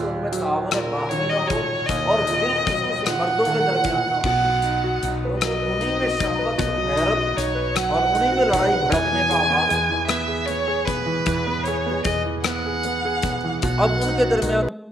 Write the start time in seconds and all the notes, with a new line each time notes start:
Already playing: D#2 A#2
0.32 F#3, closed hi-hat
0.71 A#2 A#4, cross-stick, closed hi-hat
1.09 D#3 C#5, closed hi-hat
1.29 D#5
1.48 A#2 C#5, kick, closed hi-hat
1.86 D#2 D#5, kick, closed hi-hat
2.27 A#2, closed hi-hat
2.67 F#3, kick, cross-stick, closed hi-hat
3.06 A#2 F#5, cross-stick, closed hi-hat
3.45 D#3, closed hi-hat
3.84 A#2, kick, closed hi-hat
4.24 B1 B2 F#5, kick, crash
4.44 F#3
4.62 D#4, closed hi-hat
4.84 F#4
5.03 B1 D#4, closed hi-hat
5.25 B4
5.41 F#3 D#5, cross-stick, closed hi-hat
5.62 B4
5.81 D#4, closed hi-hat
6.02 F#4
6.20 D#4, kick, closed hi-hat
6.39 B4
6.58 B1 B2 D#5, kick, closed hi-hat
6.78 F#3
6.96 D#4, closed hi-hat
7.15 F#4
7.35 B1 D#4 C#5, closed hi-hat
7.39 cross-stick
7.55 B4
7.75 F#3 F#5, cross-stick, closed hi-hat
7.95 B4
8.14 D#4, closed hi-hat
8.32 F#4
8.53 D#4, kick, closed hi-hat
8.73 B4
8.90 E2 E3 G#5, kick, closed hi-hat
9.12 B3
9.31 G#4, closed hi-hat
9.50 B3
9.69 E2 G#4, closed hi-hat
9.90 E3
10.08 B3 E5, cross-stick, closed hi-hat
10.28 G#4
10.46 B3 C#5, closed hi-hat
10.68 G#4
10.85 B3 B4, kick, closed hi-hat
11.06 E3
11.26 E2 E3, kick, closed hi-hat
11.47 B3
11.63 C#5, closed hi-hat
11.68 G#4
11.86 B3
12.04 E2 G#4 D#5, kick, closed hi-hat
12.25 E3
12.44 B3 F#5, cross-stick, closed hi-hat
12.66 G#4
12.83 B3, closed hi-hat
13.05 G#4
13.22 B3, kick, closed hi-hat
13.44 E3
13.62 B1 B2 F#5, kick, closed hi-hat
13.84 F#3
14.01 D#4, closed hi-hat
14.24 F#4
14.42 B1 D#4, closed hi-hat
14.62 B4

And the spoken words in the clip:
کہ ان میں تعاون باہمی نہ ہو اور بالخصوص مردوں کے درمیان نہ ہو۔ کیونکہ انہیں میں شہوت، غیرت اور انہیں میں لڑائی بھڑکنے کا آغاز ہوتا ہے۔ تو اب ان کے درمیان